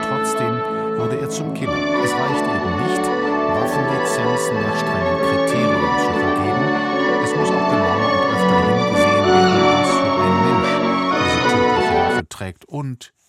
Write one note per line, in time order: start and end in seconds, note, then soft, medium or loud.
0.00 0.65 A2 soft
0.00 1.30 A3 medium
0.00 0.81 C#4 soft
0.00 1.33 A4 medium
0.00 0.32 E5 soft
0.13 0.19 A2 soft
0.13 0.49 C#5 soft
0.20 0.28 A2 soft
0.34 0.44 A2 soft
0.34 0.42 E4 soft
0.34 0.97 E5 soft
0.34 0.42 E5 soft
0.34 0.42 C#6 soft
0.45 0.51 A2 soft
0.50 0.58 A2 soft
0.50 1.14 C#5 soft
0.59 0.66 A2 soft
0.66 0.93 A1 medium
0.66 1.67 A2 soft
0.66 0.93 A2 medium
0.66 0.74 A2 soft
0.75 0.80 A2 soft
0.81 0.88 A2 medium
0.81 1.67 C#4 soft
0.89 0.95 A2 medium
0.97 1.03 A2 medium
0.97 1.07 E4 soft
0.97 1.31 E5 soft
0.97 1.07 E5 soft
0.97 1.07 C#6 soft
1.04 1.12 A2 medium
1.13 1.19 A2 medium
1.13 1.48 C#5 soft
1.21 1.27 A2 medium
1.29 1.35 A2 medium
1.29 1.39 E4 soft
1.29 1.40 E5 soft
1.29 1.67 E5 soft
1.29 1.41 C#6 soft
1.36 1.43 A2 medium
1.44 1.50 A2 medium
1.49 1.59 A2 medium
1.49 1.67 C#5 soft
1.65 1.92 D2 medium
1.65 2.62 D3 medium
1.65 1.96 D4 medium
1.65 2.27 F#4 medium
1.65 1.95 D5 medium
1.65 2.27 D5 medium
1.65 1.95 D6 medium
1.65 2.27 A6 medium
1.82 2.14 D4 soft
1.96 2.05 F#3 soft
1.96 2.78 A3 soft
1.96 2.31 B3 medium
1.96 2.05 D4 medium
1.96 2.30 B4 medium
1.96 2.30 B5 medium
2.15 2.46 D4 soft
2.30 2.39 F#3 medium
2.30 2.63 A3 medium
2.30 2.38 D4 soft
2.30 2.61 F#4 medium
2.30 3.27 F#4 soft
2.30 2.61 A4 medium
2.30 2.60 D5 medium
2.30 2.61 A5 medium
2.30 2.61 A6 medium
2.48 2.94 D4 soft
2.61 2.88 D2 medium
2.61 3.60 D3 medium
2.61 3.11 F#3 medium
2.61 3.10 F#4 medium
2.61 3.25 F#4 medium
2.61 3.25 D5 medium
2.61 3.10 F#5 medium
2.61 3.25 A6 medium
2.79 3.11 A3 soft
2.94 3.02 F#3 medium
2.94 3.02 D4 medium
2.94 3.43 D4 soft
3.09 3.89 A3 soft
3.09 3.26 B3 medium
3.09 3.27 B4 medium
3.09 3.26 B5 medium
3.24 3.35 F#3 soft
3.24 3.58 A3 medium
3.24 3.35 D4 soft
3.24 3.58 A4 medium
3.24 3.59 D5 medium
3.24 3.56 A5 medium
3.24 3.58 A6 medium
3.28 3.62 F#4 medium
3.28 3.60 F#4 soft
3.44 3.60 D4 soft
3.57 3.84 E1 medium
3.57 3.84 E2 medium
3.57 4.54 E3 medium
3.57 3.73 G3 medium
3.57 3.65 G4 medium
3.57 4.54 G4 medium
3.57 4.53 C#5 medium
3.57 3.63 G5 medium
3.61 4.52 A6 medium
3.72 3.89 A3 medium
3.72 4.06 E4 soft
3.72 3.90 A4 medium
3.72 3.79 A5 medium
3.88 3.98 G3 soft
3.88 4.70 A3 soft
3.88 4.06 B3 medium
3.88 3.98 C#4 medium
3.88 4.07 B4 medium
3.88 4.05 B5 medium
4.06 4.23 A3 medium
4.06 4.39 E4 soft
4.06 4.24 A4 medium
4.06 4.22 A5 medium
4.22 4.32 G3 medium
4.22 4.54 B3 medium
4.22 4.31 C#4 soft
4.22 5.18 G4 soft
4.22 4.54 B4 medium
4.22 4.53 B5 medium
4.40 4.85 E4 soft
4.52 4.81 E1 medium
4.52 4.80 E2 medium
4.52 5.51 E3 medium
4.52 5.02 A3 medium
4.52 5.18 G4 medium
4.52 5.03 A4 medium
4.52 5.17 C#5 medium
4.52 5.01 A5 medium
4.52 5.17 A6 medium
4.71 5.01 A3 soft
4.86 4.95 G3 soft
4.86 4.95 C#4 soft
4.86 5.34 E4 soft
5.01 5.81 A3 soft
5.01 5.17 C#4 medium
5.01 5.18 C#5 medium
5.01 5.16 C#6 medium
5.17 5.28 G3 medium
5.17 5.49 C#4 medium
5.17 5.28 C#4 soft
5.17 5.51 G4 soft
5.17 5.51 G4 medium
5.17 5.52 C#5 medium
5.17 5.49 C#5 medium
5.17 5.48 C#6 medium
5.17 5.47 A6 medium
5.35 5.51 E4 soft
5.48 5.75 D2 medium
5.48 5.93 D3 medium
5.48 6.43 D3 medium
5.48 5.81 D4 medium
5.48 6.12 F#4 medium
5.48 6.12 D5 medium
5.48 5.81 D5 medium
5.48 5.80 D6 medium
5.48 6.11 A6 medium
5.65 5.96 D4 soft
5.79 5.91 F#3 medium
5.79 6.57 A3 soft
5.79 6.12 B3 medium
5.79 5.90 D4 soft
5.79 6.14 B4 medium
5.79 6.11 B5 medium
5.97 6.28 D4 soft
6.12 6.22 F#3 medium
6.12 6.29 A3 medium
6.12 6.23 D4 medium
6.12 6.43 F#4 medium
6.12 7.05 F#4 soft
6.12 6.29 A4 medium
6.12 6.43 D5 medium
6.12 6.28 A5 medium
6.12 6.42 A6 medium
6.27 6.44 G3 medium
6.27 6.73 D4 soft
6.27 6.44 G4 medium
6.27 6.33 G5 medium
6.41 6.69 D2 medium
6.41 7.39 D3 medium
6.41 6.91 F#3 medium
6.41 7.36 F#4 medium
6.41 6.90 F#4 medium
6.41 7.35 D5 medium
6.41 6.89 F#5 medium
6.41 7.35 A6 medium
6.58 6.90 A3 soft
6.74 6.82 F#3 medium
6.74 6.82 D4 medium
6.74 7.20 D4 soft
6.88 7.66 A3 soft
6.88 7.07 C#4 medium
6.88 7.07 C#5 medium
6.88 7.05 C#6 medium
7.04 7.15 F#3 medium
7.04 7.37 B3 medium
7.04 7.15 D4 medium
7.04 7.99 F#4 medium
7.04 7.38 B4 medium
7.04 7.36 B5 medium
7.22 9.25 D4 soft
7.35 7.62 F#1 medium
7.35 8.28 F#2 medium
7.35 7.62 F#2 medium
7.35 7.83 A3 medium
7.35 8.63 F#4 medium
7.35 7.83 A4 medium
7.35 8.63 D5 medium
7.35 7.83 A5 medium
7.35 8.71 A6 medium
7.52 7.83 F#3 soft
7.68 8.44 A3 soft
7.68 7.77 A3 medium
7.68 7.77 D4 medium
7.84 8.14 F#3 soft
7.84 8.01 B3 medium
7.84 8.00 B4 medium
7.84 8.00 B5 medium
7.98 8.10 A3 medium
7.98 8.31 C#4 medium
7.98 8.10 D4 medium
7.98 8.92 F#4 medium
7.98 8.30 C#5 medium
7.98 8.30 C#6 medium
8.15 8.59 F#3 soft
8.29 8.56 F#1 medium
8.29 9.23 F#2 medium
8.29 8.56 F#2 medium
8.29 8.78 B3 medium
8.29 8.77 B4 medium
8.29 8.77 B5 medium
8.45 8.76 A3 medium
8.61 9.08 F#3 medium
8.61 8.70 A3 medium
8.61 8.70 D4 medium
8.77 9.25 A3 medium
8.77 8.92 D4 medium
8.77 8.94 D5 medium
8.77 8.90 D6 loud
8.92 9.02 A3 medium
8.92 9.23 D4 medium
8.92 9.02 D4 medium
8.92 9.21 F#4 medium
8.92 9.85 F#4 medium
8.92 9.25 D5 medium
8.92 9.24 D5 medium
8.92 9.22 D6 loud
8.92 9.23 A6 medium
9.09 11.27 F#3 medium
9.22 9.49 F#1 medium
9.22 10.16 F#2 medium
9.22 9.49 F#2 medium
9.22 9.54 F#4 medium
9.22 9.85 F#4 medium
9.22 9.86 E5 medium
9.22 9.54 F#5 medium
9.22 9.84 A#5 medium
9.22 9.54 F#6 loud
9.38 9.69 C#3 medium
9.53 10.32 A#3 medium
9.53 9.64 A#3 medium
9.53 9.86 D4 medium
9.53 9.64 E4 medium
9.53 9.87 D5 medium
9.53 9.86 D6 loud
9.70 10.01 C#3 medium
9.85 9.96 A#3 medium
9.85 10.17 C#4 medium
9.85 9.96 E4 medium
9.85 10.81 F#4 medium
9.85 10.16 F#4 medium
9.85 10.17 C#5 medium
9.85 10.15 E5 medium
9.85 10.16 A#5 medium
9.85 10.17 C#6 medium
10.02 10.48 C#3 medium
10.16 10.43 F#1 medium
10.16 11.14 F#2 medium
10.16 10.43 F#2 medium
10.16 10.51 A#3 medium
10.16 10.79 F#4 medium
10.16 10.63 A#4 medium
10.16 10.79 E5 medium
10.16 10.64 A#5 medium
10.16 10.80 A#5 medium
10.33 10.63 A#3 medium
10.49 10.97 C#3 medium
10.49 10.57 A#3 medium
10.49 10.58 E4 medium
10.64 10.81 D4 medium
10.64 10.81 D5 medium
10.64 10.70 D6 medium
10.80 10.89 A#3 medium
10.80 11.13 C#4 medium
10.80 10.89 E4 medium
10.80 11.12 F#4 medium
10.80 11.76 F#4 medium
10.80 11.12 C#5 medium
10.80 11.13 E5 medium
10.80 11.12 A#5 medium
10.80 11.12 C#6 medium
10.98 11.14 C#3 medium
11.11 11.38 B1 medium
11.11 11.38 B2 medium
11.11 12.08 B2 medium
11.11 11.43 D#4 medium
11.11 11.43 A4 medium
11.11 11.43 D#5 medium
11.11 11.43 F#5 medium
11.11 11.43 B5 medium
11.11 11.44 D#6 loud
11.28 11.60 F#3 medium
11.43 11.52 A3 medium
11.43 12.21 A3 medium
11.43 11.77 B3 medium
11.43 11.52 F#4 medium
11.43 11.76 A4 medium
11.43 11.76 B4 medium
11.43 11.76 F#5 medium
11.43 11.75 B5 medium
11.43 11.77 B5 medium
11.62 11.92 F#3 medium
11.76 11.85 A3 medium
11.76 11.93 A3 medium
11.76 11.84 F#4 medium
11.76 12.21 F#4 medium
11.76 11.92 A4 medium
11.76 12.07 A4 medium
11.76 12.07 F#5 medium
11.76 11.92 A5 medium
11.76 12.07 B5 medium
11.92 12.21 F#3 medium
11.92 12.00 G3 medium
11.92 12.07 G4 medium
11.92 12.08 G5 medium
12.06 12.21 B1 medium
12.06 12.21 B2 medium
12.06 12.21 F#3 medium
12.06 12.21 F#4 medium
12.06 12.21 A4 medium
12.06 12.21 F#5 medium
12.06 12.21 B5 medium